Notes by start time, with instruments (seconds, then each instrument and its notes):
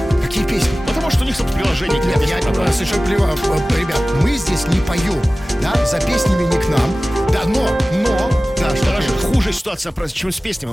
Already playing: analog polysynth G3 C4 F4 G4, grand piano E4, analog synth pad G4
0.09 analog synth bass F1, analog synth pad C3 F3 G3 F4, grand piano F4, kick, closed hi-hat
0.24 closed hi-hat
0.36 analog synth bass F1, analog polysynth G3 C4 F4 G4, closed hi-hat
0.49 closed hi-hat
0.62 analog synth bass F1, kick, snare, closed hi-hat
0.75 closed hi-hat
0.88 analog synth bass F1, analog polysynth G3 C4 F4 G4, snare, closed hi-hat
1.01 closed hi-hat
1.13 analog synth bass F1, kick, closed hi-hat
1.26 closed hi-hat
1.39 analog synth bass F1, analog polysynth G3 C4 F4 G4, closed hi-hat
1.52 closed hi-hat
1.65 analog synth bass F1, kick, snare, closed hi-hat
1.78 closed hi-hat
1.89 analog synth bass F1, analog polysynth A#3 D4 F4 G4, grand piano A#4, closed hi-hat
2.03 closed hi-hat
2.14 analog synth bass G1, analog synth pad D3 A#3, grand piano A4, kick, closed hi-hat, cabasa
2.29 closed hi-hat, cabasa
2.42 analog synth bass G1, analog polysynth A#3 D4 F4 G4, closed hi-hat, cabasa
2.54 closed hi-hat, cabasa
2.66 analog synth bass G1, grand piano G4, kick, snare, closed hi-hat, cabasa
2.80 closed hi-hat, cabasa
2.92 analog synth bass G1, analog polysynth A#3 D4 F4 G4, grand piano F4, closed hi-hat, cabasa
3.06 closed hi-hat, cabasa
3.18 analog synth bass G1, kick, closed hi-hat, cabasa
3.31 closed hi-hat, cabasa
3.43 analog synth bass G1, analog polysynth A#3 D4 F4 G4, grand piano G4, closed hi-hat, cabasa
3.57 closed hi-hat, cabasa
3.70 analog synth bass G1, kick, snare, closed hi-hat, cabasa
3.83 closed hi-hat, cabasa
3.94 analog synth bass G1, analog polysynth A#3 D4 F4 G4, grand piano A#4, closed hi-hat, cabasa
4.08 closed hi-hat, cabasa
4.21 analog synth bass G1, kick, closed hi-hat, cabasa
4.34 closed hi-hat, cabasa
4.47 analog synth bass G1, analog polysynth A#3 D4 F4 G4, closed hi-hat, cabasa
4.60 closed hi-hat, cabasa
4.72 analog synth bass G1, kick, snare, closed hi-hat, cabasa
4.85 closed hi-hat, cabasa
4.98 analog synth bass G1, analog polysynth A#3 D4 F4 G4, snare, closed hi-hat, cabasa
5.11 closed hi-hat, cabasa
5.24 analog synth bass G1, kick, closed hi-hat, cabasa
5.37 closed hi-hat, cabasa
5.49 analog synth bass G1, analog polysynth A#3 D4 F4 G4, closed hi-hat, cabasa
5.62 closed hi-hat, cabasa
5.74 analog synth bass G1, grand piano D5, kick, snare, closed hi-hat, cabasa
5.88 closed hi-hat, cabasa
6.01 analog synth bass G1, analog polysynth A3 C4 E4 G4, closed hi-hat, cabasa
6.12 grand piano C5, closed hi-hat, cabasa
6.25 analog synth bass A1, analog synth pad E3 A3 C4, grand piano C5, kick, closed hi-hat, cabasa
6.39 closed hi-hat, cabasa
6.50 analog synth bass A1, analog polysynth A3 C4 E4 G4, grand piano A4, closed hi-hat, cabasa
6.65 closed hi-hat, cabasa
6.76 analog synth bass A1, grand piano G4, kick, snare, closed hi-hat, cabasa
6.90 closed hi-hat, cabasa
7.03 analog synth bass A1, analog polysynth A3 C4 E4 G4, closed hi-hat, cabasa
7.14 grand piano G4, closed hi-hat, cabasa
7.27 analog synth bass A1, grand piano A4, kick, closed hi-hat, cabasa
7.42 closed hi-hat, cabasa
7.54 analog synth bass A1, analog polysynth A3 C4 E4 G4, closed hi-hat, cabasa
7.66 grand piano C5, closed hi-hat, cabasa
7.80 analog synth bass A1, kick, snare, closed hi-hat, cabasa
7.93 closed hi-hat, cabasa
8.04 analog synth bass A1, analog polysynth G3 C4 F4 G4, grand piano C5, closed hi-hat, cabasa
8.18 closed hi-hat, cabasa
8.30 analog synth bass F1, analog synth pad C3 F3 G3 F4, grand piano C5, kick, closed hi-hat, cabasa
8.44 closed hi-hat, cabasa
8.57 analog synth bass F1, analog polysynth G3 C4 F4 G4, closed hi-hat, cabasa
8.70 closed hi-hat, cabasa
8.82 analog synth bass F1, kick, snare, closed hi-hat, cabasa
8.95 closed hi-hat, cabasa
9.08 analog synth bass F1, analog polysynth G3 C4 F4 G4, snare, closed hi-hat, cabasa
9.21 closed hi-hat, cabasa
9.34 analog synth bass F1, kick, closed hi-hat, cabasa
9.47 closed hi-hat, cabasa